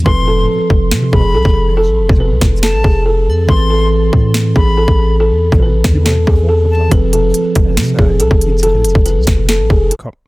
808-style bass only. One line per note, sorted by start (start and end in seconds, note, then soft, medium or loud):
0.06 0.47 F1 loud
0.70 0.93 F1 loud
0.91 1.12 C3 loud
1.13 1.36 F1 loud
1.34 1.45 C2 medium
1.45 1.89 F1 loud
1.88 2.00 A1 loud
1.99 2.09 F1 loud
2.09 2.32 F1 loud
2.31 2.41 C2 loud
2.41 2.75 F1 loud
2.74 2.84 A1 loud
2.84 3.29 F1 loud
3.27 3.48 F2 loud
3.49 4.10 A1 loud
4.13 4.54 A2 loud
4.56 4.87 A1 loud
4.88 5.32 A1 loud
5.31 5.51 E2 loud
5.52 5.83 A1 loud
5.84 6.25 E2 loud
6.27 6.89 E2 loud
6.91 7.33 F1 loud
7.56 7.79 F1 loud
7.77 7.98 C3 loud
7.99 8.22 F1 loud
8.20 8.30 C2 loud
8.31 8.75 F1 loud
8.74 8.86 A1 loud
8.84 8.95 F1 loud
8.95 9.18 F1 loud
9.17 9.27 C2 loud
9.27 9.61 F1 loud
9.59 9.70 A1 loud
9.70 9.96 F1 loud